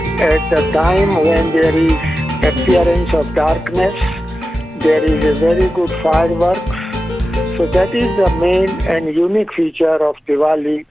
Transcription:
Already playing: A#1 F3 D4 G4 A#4
0.04 F2 A#3 G4, closed hi-hat, shekere
0.18 A#4, cross-stick, low agogo, shekere
0.30 A#1 G4, kick, shekere
0.56 A#3 A4 C5 D5, cross-stick, closed hi-hat, high conga, low conga, low agogo, shekere
0.71 G4 A#4
0.83 D#2 D#3 A#3 D4 D#4 A#4, kick, shekere
0.88 G4
0.97 F4, kick, cross-stick, low agogo
1.10 D4 G4, closed hi-hat, shekere
1.23 G2 F4 A4, shekere
1.36 G4, kick, cross-stick, low agogo, shekere
1.62 D#2 A#3 F4 G4 A4 A#4, closed hi-hat, low conga, shekere
1.77 A#4, muted clean electric guitar stroke
1.89 G4 C5, kick, cross-stick, low agogo, shekere
2.03 D#2 D5, high conga, low conga
2.16 A#2 D4 C5, closed hi-hat, shekere
2.29 A#4, cross-stick, low agogo
2.42 C2 D5, kick, snare, shekere
2.56 snare, high conga
2.68 C4 A4 A#4 C5, snare, high conga, low conga, low agogo, shekere
2.83 D4 G4 A#4, kick, shekere
2.95 A#1 A#2, kick, shekere
3.09 kick, cross-stick, low agogo, shekere
3.22 A#3, closed hi-hat, shekere
3.36 A#4 D5
3.48 D4 A#4 D5, kick, cross-stick, low agogo, shekere
3.63 shekere
3.74 A#1 F4 G4 A#4, closed hi-hat, shekere
3.90 G4
4.01 A#1, muted clean electric guitar stroke, kick, cross-stick, low agogo, shekere
4.15 A#1
4.28 A#3, closed hi-hat, shekere
4.42 cross-stick, low agogo, shekere
4.54 D4, kick, shekere
4.70 shekere
4.80 A#2 G4 A#4 D5, cross-stick, closed hi-hat, low agogo, shekere
4.96 A4 C5
5.06 A1 A2 F3 A3 C4 A4, kick, shekere
5.21 A#4 D5, kick, cross-stick, low agogo, shekere
5.33 A3, closed hi-hat, shekere
5.49 C5 D#5
5.60 C4 A4 D5, kick, cross-stick, low agogo, shekere
5.76 shekere
5.86 A1 A4 C5, closed hi-hat, shekere
6.11 A1 A2, kick, cross-stick, low agogo
6.15 shekere
6.27 A1
6.40 A3, closed hi-hat, shekere
6.54 cross-stick, low agogo, shekere
6.67 C4, kick, shekere
6.82 shekere
6.93 A1 A4 C5, cross-stick, closed hi-hat, low agogo, shekere
7.09 G4 A#4
7.19 A#1 A#2, kick, shekere
7.33 A4 C5, kick, cross-stick, low agogo, shekere
7.46 A#3, closed hi-hat, shekere
7.62 A#4 D5
7.73 C4 A#4 D5, kick, cross-stick, low agogo, shekere
7.87 D4, shekere
7.99 A#1 G4 A#4, closed hi-hat, shekere
8.26 A#1 F2, kick, cross-stick, low agogo, shekere
8.40 A#1
8.53 A#3, closed hi-hat, shekere
8.67 cross-stick, low agogo, shekere
8.79 D4, kick, shekere
8.96 shekere

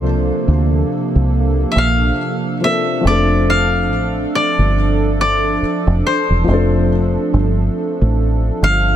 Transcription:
Already playing: C2 C3 F3 A#3 C4 D4 A4 C5
0.48 D2
1.15 C2
1.72 E5
1.76 A#1 F5
2.61 F3 A#3 C4 D4 E5
2.65 A4
3.01 F3 A3
3.05 F1 F3 C4 D4 D5
3.10 A4
3.50 F5
3.91 A1
4.35 D5
4.58 G1
5.21 D5
5.62 muted fingered electric bass stroke
5.87 F1
6.06 C5
6.30 E1
6.44 F3 A3
6.48 F1 C4 D4
6.53 A4
7.34 G1
8.01 A1
8.62 G1 F5

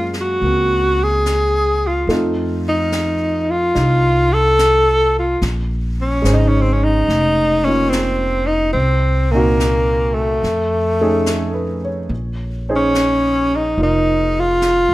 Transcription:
Already playing: F#2 G#3 A#3 C#4 F4 F5
0.13 snare
0.21 F#4
0.41 C#2 A#3, brush sweep
0.46 C4
1.04 G#4
1.26 snare, hi-hat pedal
1.87 F4
2.07 F2 A3 C4 D#4 F4, brush sweep, snare
2.69 D#4
2.92 snare, hi-hat pedal
3.51 F4
3.75 C2 D#4 F4, brush sweep, snare
4.33 A4
4.59 snare, hi-hat pedal
5.19 F4
5.42 A#1, brush sweep, snare
6.01 C#4
6.22 G#1 G#3 C5, snare, hi-hat pedal
6.30 C#3 D#4
6.35 D#4
6.48 C#4
6.61 C4
6.73 C#4
6.84 D#4
7.08 F1, brush sweep, snare
7.65 A#3 C#4 D#4 F4
7.89 C4, snare, hi-hat pedal
8.47 D#4
8.73 C2 C4, brush sweep
9.31 A#2 A#3 C4 D#4
9.36 F#4
9.60 snare, hi-hat pedal
10.14 A3
10.43 F2, brush sweep, snare
11.01 A3 C#4 D#4 G#4
11.26 A4, snare, hi-hat pedal
11.54 B4
11.85 C#5
12.09 A#1, brush sweep
12.69 C#4 D#4 G#4 C5
12.76 C#4
12.95 snare, hi-hat pedal
13.56 D#4
13.78 F1 D#4 F4, brush sweep
13.82 D#4 A#4
14.40 F4
14.62 snare, hi-hat pedal
14.89 C2

